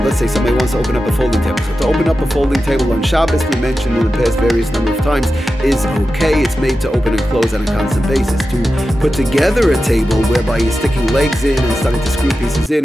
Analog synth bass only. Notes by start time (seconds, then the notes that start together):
0.35 G#1
0.48 G#1
0.84 G#1
1.33 D#2
1.82 G#1
2.31 G#1
2.43 G#1
2.79 G#1
3.28 D#2
3.77 G#1
4.26 G#1
4.38 G#1
4.74 G#1
5.23 D#2
5.72 G#1
6.21 G#1
6.33 G#1
6.69 G#1
7.18 G#1
7.67 G#1
8.16 C2
8.28 C2
8.65 C2
9.13 G1
9.62 C2
10.11 C2
10.23 C2
10.60 C2
11.08 G1
11.57 C2
12.06 C2
12.18 C2
12.55 C2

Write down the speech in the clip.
Let's say somebody wants to open up a folding table. So to open up a folding table on Shabbos we mentioned in the past various number of times is okay. It's made to open and close on a constant basis. To put together a table whereby you're sticking legs in and starting to screw pieces in